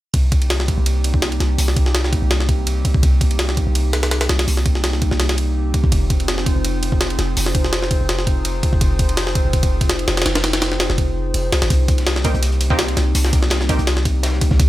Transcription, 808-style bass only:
0.14 C2
0.78 C2
1.40 C2
1.58 C2
2.22 C2
2.94 C2
3.03 C2
3.67 C2
4.29 C2
4.48 C2
5.12 C2
5.84 C2
5.92 F1
6.56 F1
7.19 F1
7.37 F1
8.01 F1
8.73 F1
8.81 F1
9.45 F1
10.08 F1
10.26 F1
10.90 F1
11.34 F1
11.52 C2
11.62 G#1
11.70 C2
12.34 C2
12.97 C2
13.15 C2
13.79 C2
14.51 C2
14.60 C2

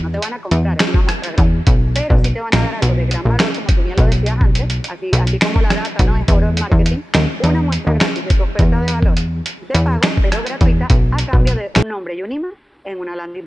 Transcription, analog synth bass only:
Already playing: E2
0.51 E2
1.38 E2
1.67 B1
2.10 B1
2.53 A#1
2.82 B1
3.25 A#1
3.98 B1
5.13 B1
5.99 B1
6.28 E2
6.72 E2
7.15 D#2
7.44 E2
7.87 D#2
8.59 E2
9.74 E2
10.61 E2
10.90 B1
11.33 B1
11.76 A#1

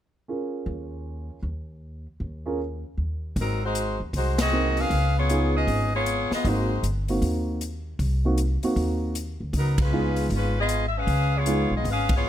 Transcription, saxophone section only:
3.39 F#3 C4 D#4 A#4
3.64 G#3 D#4 F#4 C5
4.15 G#3 D#4 F#4 C5
4.41 C4 F#4 G#4 D#5
4.79 C#4 G#4 B4 F5
5.17 B3 F4 G#4 C#5
5.55 C#4 G#4 B4 D#5
5.94 B3 F4 G#4 C#5
6.31 B3 F4 G#4 D#5
6.46 G#3 D#4 F#4 C5
9.55 F#3 B3 D#4 A#4
9.81 G#3 C#4 F4 B4
10.35 G#3 C#4 F4 B4
10.60 B3 F4 G#4 D#5
10.87 E5
10.97 C#4 G#4 B4 F5
11.37 B3 F4 G#4 C#5
11.76 B3 F4 G#4 D#5
11.90 C#4 G#4 B4 F5
12.15 B3 F4 G#4 C#5

